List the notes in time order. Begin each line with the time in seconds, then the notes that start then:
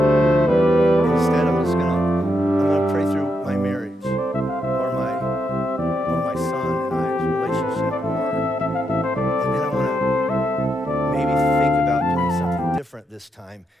Already playing: D2 G3 A3 C5 E5
0.21 F3
0.48 E2 G3 B4 D5
0.78 G3
1.05 B3 C4 A4
1.50 G4
1.64 F2 A3 F4 C5
1.94 D5
2.23 G2 G3 D4 E5
3.45 G2 B3 D5
4.03 C2 C4 A4 C5
4.19 D5
4.33 C2 C4 C5 E5
4.48 F5
4.62 C2 C4 G4 C5 E5
4.92 C2 C4 C5
5.07 F5
5.20 C2 C4 A4 C5 E5
5.49 C2 C4 G4 C5
5.78 E2 C4 G4 D5
6.05 E2 C4 G4
6.34 E2 C4 G4 A4 C5
6.62 E2 C4 G4
6.91 E2 C4 G4 A4
7.19 E2 C4 G4
7.47 A1 C4 E4 A4 C5
7.62 B4
7.75 A1 C4 A4 C5
7.91 D5
8.03 A1 C4 D4 A4 E5
8.32 A1 C4 A4
8.60 A1 C4 E4 A4 E5
8.74 F5
8.88 A1 C4 A4 E5
9.04 C5
9.16 C2 C4 A4 D5
9.44 C2 C4 A4
9.72 C2 C4 G4 A4 C5
10.00 C2 C4 A4
10.29 C2 C4 A4 E5
10.58 C2 C4 A4
10.86 D2 C4 F4 A4 D5
11.15 F5
12.01 F2 C4 F4 A4 A5
12.17 B5
12.30 A5
12.45 F5
12.59 E2 C4 G4 G5